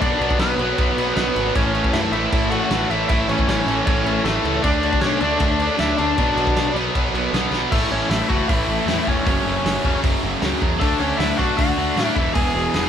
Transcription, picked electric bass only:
0.01 B1
0.20 B1
0.39 B1
0.58 B1
0.79 B1
0.96 B1
1.16 B1
1.36 G#1
1.56 A1
1.93 F#2
2.12 A1
2.33 A1
2.70 A1
2.89 A1
3.10 A1
3.28 A1
3.47 A1
3.66 A1
3.87 A1
4.04 A1
4.24 A1
4.44 C#2
4.64 D2
5.02 B2
5.22 D2
5.40 D2
5.80 D2
5.99 D2
6.18 B1
6.36 B1
6.56 B1
6.74 B1
6.95 B1
7.14 B1
7.33 B1
7.51 B1
7.72 A1
7.90 A1
8.09 A1
8.30 F#1
8.49 A1
8.67 A1
8.86 E2
9.07 E1
9.26 F#1
9.45 F#1
9.64 F#1
9.84 E1
10.04 F#1
10.23 F#1
10.42 C#2
10.62 E2
10.82 D2
10.99 D2
11.19 D2
11.39 B1
11.59 D2
11.77 D2
11.96 A2
12.16 E1
12.36 E1
12.55 E1
12.74 E1

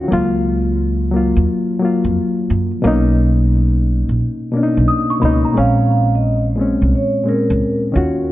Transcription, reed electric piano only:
Already playing: D#3 C#4 F4 F#4
0.08 F#3 A#3
0.13 F4
1.11 F#3 A#3
1.16 F4
1.79 F#3 A#3
1.85 F4
2.82 B2 A#3 C#4
2.87 D#4
4.52 B2 A#3 C#4
4.57 D4
4.63 D#4
5.20 B2 A#3 C#4
5.25 D#4
5.52 A#2 G#3 C4
5.58 C#4
6.56 A#2 G#3 C4
6.61 C#4
7.23 A#2 G#3 C4
7.29 C#4
7.92 D#3 C#4 F4
7.97 F#4

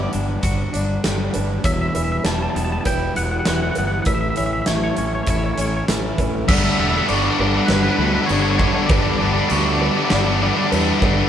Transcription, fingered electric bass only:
0.15 G1
0.43 G1
0.75 G1
1.06 G1
1.36 G1
1.64 E1
1.96 E1
2.24 E1
2.56 E1
2.86 E1
3.17 E1
3.48 E1
3.78 G1
4.06 A1
4.39 A1
4.68 A1
4.98 A1
5.27 A1
5.58 A1
5.89 A1
6.19 A1
6.48 G1
6.80 E1
7.10 G1
7.39 G1
7.68 G1
7.98 D2
8.30 G1
8.90 G1
9.21 G1
9.51 D2
10.12 G1
10.73 E2
11.02 G1

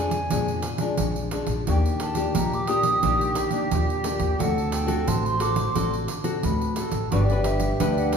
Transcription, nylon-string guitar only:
Already playing: F2 F3 G#3 D4
0.31 A#2 F3 G#3 D4
0.79 F3 G#3 D4
0.99 F2
1.32 F3 G#3 D4
1.68 D#3 A#3 D4 G4
2.16 A#3 D4 G4
2.35 A#2
2.68 A#3 D4 G4
3.03 D#3 A#3 D4 G4
3.52 A#3 D4 G4
3.72 A#2
4.04 A#3 D4 G4
4.39 D3 C4 F#4 A4
4.87 C4 F#4 A4
5.06 A2
5.40 C4 F#4 A4
5.75 D3 C4 F#4 A4
6.24 C4 F#4 A4
6.43 A2
6.77 C4 F#4 A4
7.12 G3 D4 F#4 B4
7.31 D4 B4
7.80 D3 D4 B4

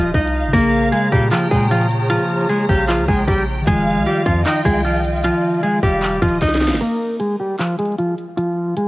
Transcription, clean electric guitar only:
Already playing: F3
0.14 D#4 D#5
0.53 A#3 A#4
0.92 G#3 G#4
1.12 G3 G4
1.32 F3 F4
1.51 G#3 G#4
1.71 F3 F4
2.10 F3 F4
2.49 G#3 G#4
2.69 G3 G4
2.89 F3 F4
3.08 G#3 G#4
3.28 G3 G4
3.67 G#3 G#4
4.06 G3 G4
4.26 F3 F4
4.46 D#4 D#5
4.65 G#3 G#4
4.85 F3 F4
5.24 F3 F4
5.63 G#3 G#4
5.83 G3 G4
6.22 F3 F4
6.42 D#4 D#5
6.81 A#3 A#4
7.20 G#3 G#4
7.40 G3 G4
7.59 F3 F4
7.79 G#3 G#4
7.99 F3 F4
8.37 F3 F4
8.77 G#3 G#4

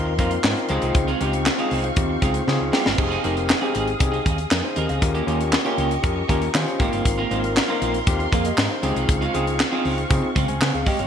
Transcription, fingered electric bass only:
Already playing: D#2
0.19 F2
0.44 G#2
0.70 C#2
0.82 C2
0.95 C#2
1.21 C#2
1.71 C2
1.97 D#2
2.22 C#2
2.48 C#3
2.61 C#2
2.87 G1
2.98 F1
3.25 F1
3.75 G#1
4.01 C2
4.26 D#2
4.51 F2
4.77 D#2
4.89 C#2
5.02 D#2
5.27 D#2
5.78 C#2
6.04 F2
6.29 D#2
6.55 D#3
6.80 G#1
6.93 G1
7.05 G#1
7.31 G#1
7.82 A#1
8.07 D#2
8.33 F2
8.58 G#2
8.83 C#2
8.96 C2
9.09 C#2
9.35 C#2
9.85 C#2
10.11 C#3
10.36 C#3
10.49 C#2
10.61 C#3
10.74 C#2
10.99 G1

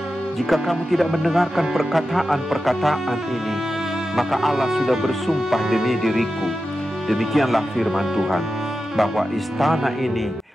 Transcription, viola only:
Already playing: C#4
0.37 B3
0.95 C#4
1.23 D4
1.51 C#4
1.79 B3
2.08 C#4
2.38 D4
2.66 F#4
3.22 E4
4.35 F#4
4.93 D4
5.21 F#4
6.06 E4
6.63 D4
7.77 C#4
8.34 D4
8.91 C#4
9.19 B3
10.06 A3

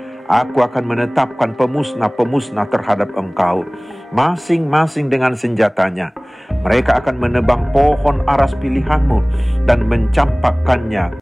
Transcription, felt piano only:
Already playing: C5
0.35 A#4
1.76 C5
6.49 D#5
7.44 F5
7.67 D#5
7.91 D5
8.14 C5
8.38 D#5
9.09 A#4
10.27 D#5

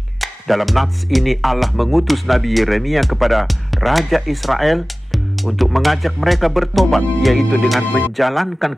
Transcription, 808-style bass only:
Already playing: F1
0.69 F2
1.16 E1
1.63 C2
2.09 F2
2.33 F1
3.03 G1
3.50 G1
5.14 G2
5.61 E2
6.31 E1
6.78 A1
7.25 A2
7.96 E2

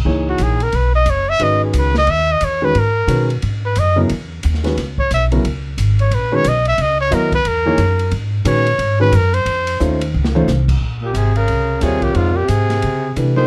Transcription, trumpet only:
0.29 F#4
0.43 G#4
0.63 A#4
0.76 B4
0.95 D#5
1.10 C#5
1.29 E5
1.43 D#5
1.64 G#4
1.78 B4
1.98 D#5
2.10 E5
2.32 D#5
2.44 C#5
2.65 B4
2.79 A#4
3.65 B4
3.79 D#5
4.99 C#5
5.14 E5
6.01 C#5
6.14 B4
6.35 C#5
6.48 D#5
6.68 E5
6.81 D#5
7.01 C#5
7.14 A#4
7.35 B4
7.48 A#4
8.47 C#5
9.01 B4
9.16 A#4
9.34 C5
11.05 G4
11.17 G#4
11.37 A#4
11.83 G#4
12.03 G4
12.16 F4
12.36 G4
12.49 G#4
13.37 C5

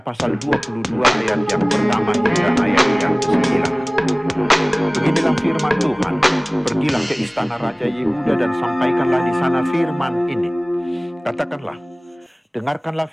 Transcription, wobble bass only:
0.20 F1
0.85 F1
2.26 G#1
2.57 F1
3.98 G#1
4.30 G#1
4.52 G#1
5.71 A#1
6.03 G#1
6.67 G#1
6.89 F1

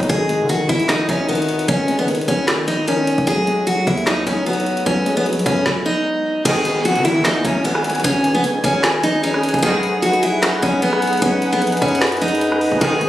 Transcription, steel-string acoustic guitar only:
0.10 G#4
0.49 F#4
0.69 E4
0.89 D#4
1.09 C#4
1.29 B3
1.68 C#4
1.99 B3
2.28 C#4
2.68 D#4
2.88 C#4
3.27 G#4
3.67 F#4
3.87 E4
4.07 D#4
4.27 C#4
4.46 B3
4.86 C#4
5.17 B3
5.46 C#4
5.86 D#4
6.45 G#4
6.85 F#4
7.05 E4
7.25 D#4
7.45 C#4
7.65 B3
8.04 C#4
8.35 B3
8.64 C#4
9.03 D#4
9.24 C#4
9.63 G#4
10.02 F#4
10.23 E4
10.43 D#4
10.63 C#4
10.82 B3
11.22 C#4
11.53 B3
11.82 C#4
12.21 D#4
12.81 G#4

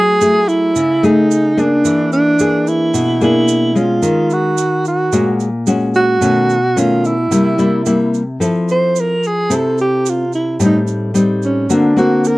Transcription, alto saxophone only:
Already playing: G#4
0.48 E4
1.05 D#4
1.59 D4
2.13 D4
2.68 E4
3.24 E4
3.77 F4
4.33 F#4
4.88 F#4
5.96 F#4
6.79 F4
7.07 E4
8.71 C5
9.00 A#4
9.27 G#4
9.55 A4
9.81 G4
10.09 F4
10.35 E4
10.66 D#4
11.45 C#4
11.73 D4
11.99 F#4
12.28 A#4

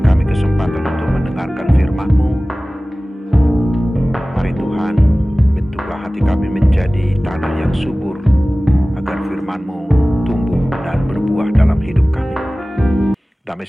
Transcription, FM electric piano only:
Already playing: G3 B3 D#4 F4 A#4
1.67 G3 C4 D4 D#4 A#4
3.32 C4 D4 F4 A4 A#4
4.55 G#3 C4 D#4 G4 A#4
6.19 G3 B3 D#4 F4 A#4
8.25 G3 C4 D4 D#4 A#4
9.89 C4 D4 F4 A4 A#4
11.12 G#3 C4 D#4 G4 A#4
12.77 G3 B3 D#4 F4 A#4

